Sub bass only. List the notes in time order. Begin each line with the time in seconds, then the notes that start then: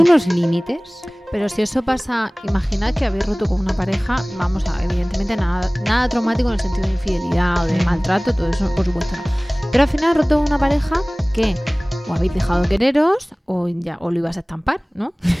0.19 F1
2.61 F1
2.72 F1
2.85 F1
3.21 D#1
3.69 F1
4.06 F1
4.54 F1
4.66 F1
4.79 F1
5.14 D#1
5.63 F1
6.00 F1
6.48 F1
6.59 F1
6.72 F1
7.08 D#1
7.56 F1
7.93 F1
8.42 F1
8.53 F1
8.66 F1
9.01 D#1
9.50 F1
9.87 F1
10.35 F1
10.46 F1
10.59 F1
10.95 D#1
11.43 F1
11.80 F1
12.29 F1
12.40 F1
12.53 F1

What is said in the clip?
unos límites. Pero si eso pasa, imaginad que habéis roto con una pareja, vamos a, evidentemente nada, nada traumático en el sentido de infidelidad o de maltrato, todo eso por supuesto no. Pero al final roto con una pareja que o habéis dejado de quereros o ya o lo ibas a estampar, ¿no?